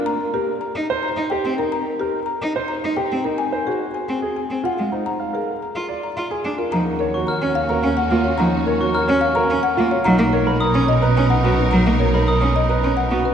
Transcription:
<<
  \new Staff \with { instrumentName = "Glockenspiel" } { \time 3/4 \key ees \dorian \tempo 4 = 108 r2. | r2. | r2. | r2. |
\key ees \minor r8. des'''16 f'''16 r4. r16 | r8. des'''16 f'''16 r4. r16 | r8. b''16 dis'''16 r4. r16 | r8. b''16 dis'''16 r4. r16 | }
  \new Staff \with { instrumentName = "Marimba" } { \time 3/4 \key ees \dorian bes''16 r16 g'16 r16 bes''16 r8 bes''16 r16 g''16 r16 bes'16 | bes''16 r16 g'16 r16 bes''16 r8 bes''16 r16 g''16 r16 bes'16 | aes''16 r16 aes'16 r16 aes''16 r8 aes''16 r16 ges''16 r16 c''16 | bes''16 r16 aes'16 r16 bes''16 r8 bes''16 r16 aes''16 r16 bes'16 |
\key ees \minor bes''16 r16 bes'16 r16 bes''16 r16 f''16 bes''16 r16 ges''16 r16 des''16 | bes''16 r16 bes'16 r16 bes''16 r16 f''16 bes''16 r16 ges''16 r16 des''16 | ais''16 r16 ais'16 r16 ais''16 r16 dis''16 ais''16 r16 fis''16 r16 b'16 | ais''16 r16 ais'16 r16 ais''16 r16 dis''16 ais''16 r16 fis''16 r16 b'16 | }
  \new Staff \with { instrumentName = "Grand piano" } { \time 3/4 \key ees \dorian r8 bes'16 r8. c''16 r8 g'16 r16 ees'16 | r8 bes'16 r8. c''16 r8 g'16 r16 ees'16 | r16 c''16 ges'16 r8. aes'16 r8 f'16 r16 ees'16 | r16 f''16 bes'16 r8. d''16 r8 aes'16 r16 f'16 |
\key ees \minor ees'16 r16 des''16 ges'16 r16 des''16 r16 bes'16 r8 f'16 r16 | ees'16 r16 des''16 ges'16 r16 des''16 r16 bes'16 r8 f'16 r16 | dis'16 r16 des''16 ais'16 r16 des''16 r16 b'16 r8 fis'16 r16 | dis'16 r16 des''16 ais'16 r16 des''16 r16 b'16 r8 fis'16 r16 | }
  \new Staff \with { instrumentName = "String section" } { \time 3/4 \key ees \dorian r2. | r2. | r2. | r2. |
\key ees \minor <des' ges'>2.~ | <des' ges'>2~ <des' ges'>8. r16 | <dis' ais'>2.~ | <dis' ais'>2~ <dis' ais'>8. r16 | }
  \new Staff \with { instrumentName = "Cello" } { \time 3/4 \key ees \dorian r4 r16 ees'16 r8 ees'16 r16 c'16 r16 | r4 r16 ees'16 r8 ees'16 r16 c'16 r16 | r4 r16 c'16 r8 c'16 r16 aes16 r16 | r4 r16 f'16 r8 f'16 r16 d'16 r16 |
\key ees \minor f16 r4 des'16 r8 des'16 r16 bes16 r16 | f16 r4 des'16 r8 des'16 r16 bes16 r16 | fis16 ais16 r8. des'16 r8 des'16 r16 b16 r16 | fis16 ais16 r8. des'16 r8 des'16 r16 b16 r16 | }
  \new Staff \with { instrumentName = "Double bass section" } { \clef bass \time 3/4 \key ees \dorian r2. | r2. | r2. | r2. |
\key ees \minor ees,2.~ | ees,2. | b,,2.~ | b,,2. | }
>>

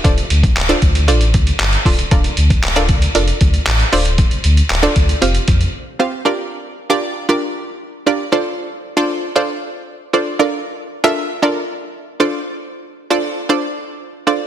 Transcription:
<<
  \new Staff \with { instrumentName = "Synth pluck" } { \time 4/4 \key d \phrygian \tempo 4 = 116 <d' f' a' c'' d''>4 r16 <d' f' a' c'' d''>8 r16 <d' f' a' c'' d''>4 r8 <d' f' a' c'' d''>16 r16 | <d' f' a' bes' d''>4 r16 <d' f' a' bes' d''>8 r16 <d' f' a' bes' d''>4 r8 <d' f' a' c'' d''>8~ | <d' f' a' c'' d''>4 r16 <d' f' a' c'' d''>8 r16 <c' f' g' c'' f''>4 r8 <c' f' g' c'' f''>16 r16 | <d' f' g' bes' d''>4 r16 <d' f' g' bes' d''>8 r16 <d' f' g' bes' d''>4 r8 <d' f' g' bes' d''>16 r16 |
<d' f' a' c'' d''>4 r16 <d' f' a' c'' d''>8 r16 <d' f' a' c'' d''>4 r8 <d' f' a' c'' d''>16 r16 | <d' f' a' bes' d''>4 r16 <d' f' a' bes' e''>8 r16 <d' f' a' bes' d''>4 r8 <d' f' a' c'' d''>8~ | <d' f' a' c'' d''>4 r16 <d' f' a' c'' d''>8 r16 <d' f' a' c'' d''>4 r8 <d' f' a' c'' d''>16 r16 | }
  \new Staff \with { instrumentName = "Sub bass" } { \clef bass \time 4/4 \key d \phrygian d,,8 d,8 d,,8 d,8 a,,8 d,8 g,,8 cis,,8 | d,,8 d,8 d,,8 d,8 f,,8 d,8 a,,8 d,,8~ | d,,8 d,8 d,,8 d,8 f,,8 f,8 r4 | r1 |
r1 | r1 | r1 | }
  \new DrumStaff \with { instrumentName = "Drums" } \drummode { \time 4/4 <hh bd>16 hh16 hh16 <hh bd>16 <hc hh>16 hh16 <hh bd>16 hh16 hh16 hh16 <hh bd>16 hh16 <hc hh>16 hh16 <hho bd>16 hh16 | <hh bd>16 hh16 hh16 <hh bd>16 <hc hh>16 hh16 <hh bd>16 hh16 hh16 hh16 <hh bd>16 hh16 <hc hh>16 hh16 hho16 hh16 | <hh bd>16 hh16 hh16 hh16 <hc hh>16 hh16 <hh bd>16 hh16 hh16 hh16 <hh bd>16 hh16 r4 | r4 r4 r4 r4 |
r4 r4 r4 r4 | r4 r4 r4 r4 | r4 r4 r4 r4 | }
>>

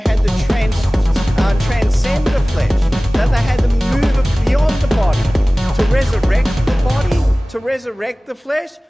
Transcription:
<<
  \new Staff \with { instrumentName = "Acid bass" } { \clef bass \time 4/4 \key fis \minor \tempo 4 = 136 fis,16 e,16 fis16 fis,16 e16 cis16 e,16 fis,16 fis16 e16 fis16 fis,16 e16 fis,16 a,16 fis,16 | fis,16 e,16 fis16 fis,16 e16 cis16 e,16 fis,16 fis16 e16 fis16 fis,16 e16 fis,16 a,16 fis,16 | fis,16 e,16 fis16 fis,16 e16 cis16 e,16 fis,16 fis16 e16 fis16 fis,16 e16 fis,16 a,16 fis,16 | fis,16 e,16 fis16 fis,16 e16 cis16 e,16 fis,16 fis16 e16 fis16 fis,16 e16 fis,16 a,16 fis,16 |
fis,8 r2. r8 | }
  \new Staff \with { instrumentName = "Sub bass" } { \clef bass \time 4/4 \key fis \minor r16 fis,,16 fis,,16 fis,,16 r16 fis,,16 fis,,16 fis,,16 r16 fis,,16 fis,,16 fis,,16 r16 fis,,16 fis,,16 fis,,16 | r16 fis,,16 fis,,16 fis,,16 r16 fis,,16 fis,,16 fis,,16 r16 fis,,16 fis,,16 fis,,16 r16 fis,,16 fis,,16 fis,,16 | r16 fis,,16 fis,,16 fis,,16 r16 fis,,16 fis,,16 fis,,16 r16 fis,,16 fis,,16 fis,,16 r16 fis,,16 fis,,16 fis,,16 | r16 fis,,16 fis,,16 fis,,16 r16 fis,,16 fis,,16 fis,,16 r16 fis,,16 fis,,16 fis,,16 r16 fis,,16 fis,,16 fis,,16 |
fis,,8 r2. r8 | }
  \new DrumStaff \with { instrumentName = "Drums" } \drummode { \time 4/4 <hh bd cymr>16 <hh cymr>16 <hho cymr toml>16 <hh cymr>16 <hh bd cymr sn>16 <hh cymr toml>16 <hho cymr>16 <hh cymr>16 <hh bd cymr toml>16 <hh cymr>16 <hho cymr sn>16 <hh cymr toml>16 <hh bd cymr sn>16 <hh cymr>16 <hho cymr toml>16 <hh cymr>16 | <hh bd cymr>16 <hh cymr toml>16 <hho cymr>16 <hh cymr>16 <hh bd cymr sn toml>16 <hh cymr>16 <hho cymr>16 <hh cymr toml>16 <hh bd cymr>16 <hh cymr>16 <hho cymr sn toml>16 <hh cymr>16 <hh bd cymr sn>16 <hh cymr toml>16 <hho cymr>16 <hh cymr>16 | <hh bd cymr toml>16 <hh cymr>16 <hho cymr>16 <hh cymr toml>16 <hh bd cymr sn>16 <hh cymr>16 <hho cymr toml>16 <hh cymr>16 <hh bd cymr>16 <hh cymr toml>16 <hho cymr sn>16 <hh cymr>16 <hh bd cymr sn toml>16 <hh cymr>16 <hho cymr>16 <hh cymr toml>16 | <hh bd cymr>16 <hh cymr>16 <hho cymr toml>16 <hh cymr>16 <hh bd cymr sn>16 <hh cymr toml>16 <hho cymr>16 <hh cymr>16 <hh bd cymr toml>16 <hh cymr>16 <hho cymr sn>16 <hh cymr toml>16 <hh bd cymr sn>16 <hh cymr>16 <hho cymr toml>16 <hh cymr>16 |
<hho bd tomfh>4 r4 r4 r4 | }
>>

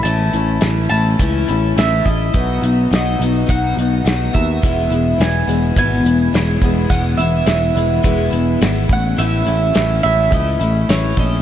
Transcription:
<<
  \new Staff \with { instrumentName = "Mandolin" } { \time 4/4 \key e \major \tempo 4 = 105 a''4. a''4 r8 e''8 dis''8~ | dis''4 dis''4 fis''4. e''8~ | e''4 gis''4 gis''2 | fis''8 e''2 r4 fis''8 |
e''4. e''8 dis''4 cis''8 dis''8 | }
  \new Staff \with { instrumentName = "Steel-string acoustic guitar" } { \time 4/4 \key e \major <a, e a cis' e'>8 <a cis' e'>8 <e a cis' e'>8 <a cis' e'>8 <a, e a cis' e'>8 <a cis' e'>8 <e a cis' e'>8 <a cis' e'>8 | <b, fis b dis' fis'>8 <b dis' fis'>8 <fis b dis' fis'>8 <b dis' fis'>8 <b, fis b dis' fis'>8 <b dis' fis'>8 <fis b dis' fis'>8 <b dis' fis'>8 | <e, b, e gis b e'>8 <e gis b e'>8 <e gis b e'>8 <e gis b e'>8 <e, b, e gis b e'>8 <e gis b e'>8 <e gis b e'>8 <e gis b e'>8 | <e, b, e gis b e'>8 <e gis b e'>8 <e gis b e'>8 <e gis b e'>8 <e, b, e gis b e'>8 <e gis b e'>8 <e gis b e'>8 <a cis' e'>8 |
<a, e a cis' e'>8 <a cis' e'>8 <e a cis' e'>8 <a cis' e'>8 <a, e a cis' e'>8 <a cis' e'>8 <e a cis' e'>8 <a cis' e'>8 | }
  \new Staff \with { instrumentName = "Picked electric bass" } { \clef bass \time 4/4 \key e \major a,,8 a,,8 a,,8 a,,8 cis,8 a,,8 a,,8 a,,8 | b,,8 b,,8 b,,8 b,,8 b,,8 b,,8 b,,8 dis,8 | e,,8 e,,8 e,,8 e,,8 gis,,8 e,,8 e,,8 e,,8 | e,,8 e,,8 e,,8 e,,8 e,,8 e,,8 gis,,8 a,,8 |
a,,8 a,,8 a,,8 a,,8 cis,8 a,,8 a,,8 ais,,8 | }
  \new DrumStaff \with { instrumentName = "Drums" } \drummode { \time 4/4 hh8 hh8 <hh sn>8 hh8 <hh bd>8 hh8 <hh sn>8 <hh bd>8 | <hh bd>8 hh8 <hh sn>8 hh8 <hh bd>8 hh8 <hh sn>8 <hh bd>8 | <hh bd>8 hh8 <hh sn>8 hh8 <hh bd>8 hh8 <hh sn>8 <hh bd>8 | <hh bd>8 hh8 <hh sn>8 hh8 <hh bd>8 hh8 <hh sn>8 <hh bd>8 |
hh8 hh8 <hh sn>8 hh8 <hh bd>8 hh8 <hh sn>8 <hh bd>8 | }
>>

